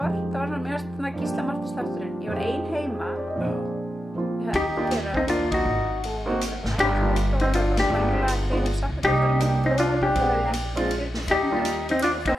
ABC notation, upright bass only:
X:1
M:3/4
L:1/8
Q:"Swing" 1/4=160
K:Eb
V:1 name="Upright bass" clef=bass
z6 | z6 | z6 | z6 |
E,,6 | A,,,4- A,,, A,,, | G,,,6 | G,,,4- G,,, _D,, |
C,,6 | B,,,6 | E,,6 |]